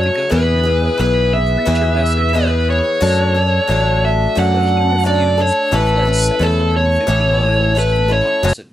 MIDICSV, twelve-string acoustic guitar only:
0, 0, Header, 1, 2, 480
1, 0, Start_track
1, 0, Key_signature, 3, "major"
1, 0, Tempo, 676437
1, 226, Time_signature, 4, 2, 24, 8
1, 6055, End_track
2, 0, Start_track
2, 0, Title_t, "Twelve-string acoustic guitar"
2, 0, Program_c, 0, 25
2, 0, Note_on_c, 0, 54, 62
2, 0, Note_on_c, 0, 57, 60
2, 0, Note_on_c, 0, 69, 61
2, 207, Note_off_c, 0, 54, 0
2, 210, Note_on_c, 0, 52, 73
2, 216, Note_off_c, 0, 57, 0
2, 219, Note_on_c, 0, 59, 78
2, 223, Note_on_c, 0, 64, 80
2, 225, Note_off_c, 0, 69, 0
2, 227, Note_on_c, 0, 68, 94
2, 442, Note_off_c, 0, 68, 0
2, 450, Note_on_c, 0, 68, 57
2, 454, Note_off_c, 0, 64, 0
2, 458, Note_off_c, 0, 52, 0
2, 463, Note_off_c, 0, 59, 0
2, 463, Note_on_c, 0, 64, 52
2, 473, Note_on_c, 0, 59, 43
2, 692, Note_on_c, 0, 52, 61
2, 694, Note_off_c, 0, 59, 0
2, 698, Note_off_c, 0, 64, 0
2, 698, Note_off_c, 0, 68, 0
2, 702, Note_on_c, 0, 59, 65
2, 707, Note_on_c, 0, 64, 72
2, 713, Note_on_c, 0, 68, 78
2, 1165, Note_off_c, 0, 52, 0
2, 1171, Note_off_c, 0, 59, 0
2, 1174, Note_on_c, 0, 52, 74
2, 1176, Note_off_c, 0, 64, 0
2, 1179, Note_on_c, 0, 59, 81
2, 1181, Note_off_c, 0, 68, 0
2, 1184, Note_on_c, 0, 64, 91
2, 1190, Note_on_c, 0, 68, 85
2, 1646, Note_off_c, 0, 52, 0
2, 1655, Note_off_c, 0, 59, 0
2, 1655, Note_on_c, 0, 52, 63
2, 1662, Note_off_c, 0, 64, 0
2, 1664, Note_on_c, 0, 59, 71
2, 1668, Note_off_c, 0, 68, 0
2, 1671, Note_on_c, 0, 64, 69
2, 1676, Note_on_c, 0, 68, 74
2, 2130, Note_off_c, 0, 52, 0
2, 2132, Note_off_c, 0, 59, 0
2, 2133, Note_on_c, 0, 54, 82
2, 2135, Note_on_c, 0, 57, 86
2, 2139, Note_off_c, 0, 64, 0
2, 2140, Note_off_c, 0, 68, 0
2, 2142, Note_on_c, 0, 62, 95
2, 2143, Note_on_c, 0, 69, 89
2, 2366, Note_off_c, 0, 69, 0
2, 2374, Note_on_c, 0, 69, 57
2, 2376, Note_off_c, 0, 62, 0
2, 2379, Note_off_c, 0, 54, 0
2, 2380, Note_off_c, 0, 57, 0
2, 2384, Note_on_c, 0, 62, 49
2, 2398, Note_on_c, 0, 57, 42
2, 2607, Note_off_c, 0, 57, 0
2, 2608, Note_on_c, 0, 54, 71
2, 2616, Note_off_c, 0, 62, 0
2, 2616, Note_on_c, 0, 57, 80
2, 2620, Note_off_c, 0, 69, 0
2, 2624, Note_on_c, 0, 62, 77
2, 2634, Note_on_c, 0, 69, 83
2, 3081, Note_off_c, 0, 54, 0
2, 3089, Note_on_c, 0, 54, 80
2, 3094, Note_off_c, 0, 57, 0
2, 3094, Note_off_c, 0, 62, 0
2, 3097, Note_on_c, 0, 57, 80
2, 3102, Note_off_c, 0, 69, 0
2, 3102, Note_on_c, 0, 62, 88
2, 3105, Note_on_c, 0, 69, 79
2, 3565, Note_off_c, 0, 54, 0
2, 3573, Note_on_c, 0, 54, 69
2, 3580, Note_off_c, 0, 57, 0
2, 3582, Note_off_c, 0, 62, 0
2, 3583, Note_on_c, 0, 57, 65
2, 3590, Note_on_c, 0, 62, 78
2, 3592, Note_off_c, 0, 69, 0
2, 3595, Note_on_c, 0, 69, 67
2, 3807, Note_off_c, 0, 69, 0
2, 3815, Note_on_c, 0, 69, 55
2, 3818, Note_off_c, 0, 62, 0
2, 3820, Note_off_c, 0, 54, 0
2, 3824, Note_off_c, 0, 57, 0
2, 3826, Note_on_c, 0, 62, 50
2, 3837, Note_on_c, 0, 57, 40
2, 4054, Note_off_c, 0, 57, 0
2, 4054, Note_on_c, 0, 45, 75
2, 4057, Note_on_c, 0, 52, 88
2, 4061, Note_off_c, 0, 69, 0
2, 4062, Note_on_c, 0, 57, 88
2, 4064, Note_on_c, 0, 61, 85
2, 4065, Note_off_c, 0, 62, 0
2, 4068, Note_on_c, 0, 64, 83
2, 4071, Note_on_c, 0, 69, 92
2, 4286, Note_off_c, 0, 69, 0
2, 4294, Note_on_c, 0, 69, 55
2, 4299, Note_off_c, 0, 64, 0
2, 4300, Note_off_c, 0, 45, 0
2, 4302, Note_off_c, 0, 52, 0
2, 4303, Note_off_c, 0, 61, 0
2, 4304, Note_off_c, 0, 57, 0
2, 4307, Note_on_c, 0, 64, 46
2, 4312, Note_on_c, 0, 61, 45
2, 4318, Note_on_c, 0, 57, 43
2, 4527, Note_off_c, 0, 57, 0
2, 4536, Note_on_c, 0, 57, 68
2, 4537, Note_off_c, 0, 61, 0
2, 4540, Note_off_c, 0, 69, 0
2, 4545, Note_off_c, 0, 64, 0
2, 4546, Note_on_c, 0, 61, 72
2, 4553, Note_on_c, 0, 64, 67
2, 4560, Note_on_c, 0, 69, 75
2, 5015, Note_on_c, 0, 45, 74
2, 5015, Note_on_c, 0, 52, 84
2, 5018, Note_off_c, 0, 57, 0
2, 5018, Note_off_c, 0, 64, 0
2, 5020, Note_off_c, 0, 61, 0
2, 5021, Note_on_c, 0, 57, 75
2, 5023, Note_on_c, 0, 61, 87
2, 5026, Note_off_c, 0, 69, 0
2, 5027, Note_on_c, 0, 64, 83
2, 5029, Note_on_c, 0, 69, 90
2, 5491, Note_off_c, 0, 57, 0
2, 5498, Note_off_c, 0, 61, 0
2, 5499, Note_on_c, 0, 57, 59
2, 5501, Note_off_c, 0, 45, 0
2, 5501, Note_off_c, 0, 52, 0
2, 5506, Note_on_c, 0, 61, 57
2, 5507, Note_off_c, 0, 64, 0
2, 5508, Note_off_c, 0, 69, 0
2, 5515, Note_on_c, 0, 64, 65
2, 5523, Note_on_c, 0, 69, 74
2, 5727, Note_off_c, 0, 69, 0
2, 5736, Note_off_c, 0, 64, 0
2, 5736, Note_on_c, 0, 69, 54
2, 5743, Note_off_c, 0, 57, 0
2, 5744, Note_on_c, 0, 64, 47
2, 5745, Note_off_c, 0, 61, 0
2, 5753, Note_on_c, 0, 61, 44
2, 5759, Note_on_c, 0, 57, 43
2, 5981, Note_off_c, 0, 69, 0
2, 5981, Note_on_c, 0, 42, 82
2, 5982, Note_off_c, 0, 57, 0
2, 5983, Note_on_c, 0, 49, 88
2, 5984, Note_off_c, 0, 61, 0
2, 5986, Note_off_c, 0, 64, 0
2, 5989, Note_on_c, 0, 54, 87
2, 5990, Note_on_c, 0, 57, 89
2, 5993, Note_on_c, 0, 61, 91
2, 5996, Note_on_c, 0, 69, 83
2, 6055, Note_off_c, 0, 42, 0
2, 6055, Note_off_c, 0, 49, 0
2, 6055, Note_off_c, 0, 54, 0
2, 6055, Note_off_c, 0, 57, 0
2, 6055, Note_off_c, 0, 61, 0
2, 6055, Note_off_c, 0, 69, 0
2, 6055, End_track
0, 0, End_of_file